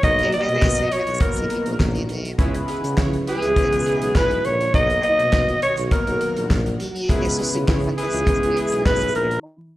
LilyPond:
<<
  \new Staff \with { instrumentName = "Alto saxophone" } { \time 4/4 \key cis \dorian \tempo 4 = 102 dis''8 dis''4 cis''8 ais'4 r4 | r4. gis'4. b'8 cis''8 | dis''8 dis''4 cis''8 ais'4 r4 | r4. gis'4. b'8 ais'8 | }
  \new Staff \with { instrumentName = "Analog polysynth" } { \time 4/4 \key cis \dorian r1 | <cis' e' gis'>16 r16 <e' gis' b'>16 r16 <e' gis' cis''>16 r16 <e' gis' b'>8 r8 <e' gis' b'>16 r16 <e' gis' b'>8 r8 | r1 | <cis' e' gis'>16 r16 <e' gis' b'>16 r16 <e' gis' cis''>16 r16 <e' gis' b'>8 r8 <e' gis' b'>16 r16 <e' gis' b'>8 r8 | }
  \new Staff \with { instrumentName = "Analog polysynth" } { \time 4/4 \key cis \dorian <fis ais b dis' ais'>4. r8 <fis ais b dis' ais'>4. r8 | <gis b cis' e' b'>4. r8 <gis b cis' e' b'>4. r8 | <fis ais b dis' ais'>4. r8 <fis ais b dis' ais'>4. r8 | <gis b cis' e' ais' b'>4. r8 <gis b cis' e' b'>4. r8 | }
  \new Staff \with { instrumentName = "String machine" } { \clef bass \time 4/4 \key cis \dorian << { <dis fis fis' ais'>1 | <cis e gis e'>1 | <dis fis fis' ais'>1 | <cis e gis e'>1 | } \\ { b,1~ | b,1~ | b,1~ | b,1 | } >> }
  \new Staff \with { instrumentName = "Tuba" } { \clef bass \time 4/4 \key cis \dorian b,,8 r16 b,16 b,8 r16 b,,16 r16 b,,16 r16 ais,,16 ais,,8 b,,8 | cis,8 r16 cis16 cis8 r16 cis,16 r16 cis,16 r16 b,,16 b,,8 ais,,8 | b,,8 r16 b,16 b,8 r16 b,,16 r16 b,,16 r16 ais,,16 ais,,8 r8 | cis,8 r16 cis16 cis8 r16 cis,16 r16 cis,16 r16 b,,16 b,,8 ais,,8 | }
  \new DrumStaff \with { instrumentName = "Drums" } \drummode { \time 4/4 <hh bd>16 hh16 hh16 hh16 <hc bd sn>16 hh16 hh16 hh16 <hh bd>16 hh16 hh16 hh16 <hc bd sn>16 hh16 hh16 hh16 | <hh bd>16 hh16 hh16 hh16 <hc bd sn>16 hh16 hh16 hh16 <hh bd>16 hh16 hh16 hh16 <hc bd sn>16 hh16 hh16 hh16 | <hh bd>16 hh16 hh16 hh16 <hc bd sn>16 hh16 hh16 hh16 <hh bd>16 hh16 hh16 hh16 <hc bd sn>16 hh16 hh16 hh16 | <hh bd>16 hh16 hh16 hh16 <hc bd sn>16 hh16 hh16 hh16 <hh bd>16 hh16 hh16 hh16 <hc bd sn>16 hh16 hh16 hh16 | }
>>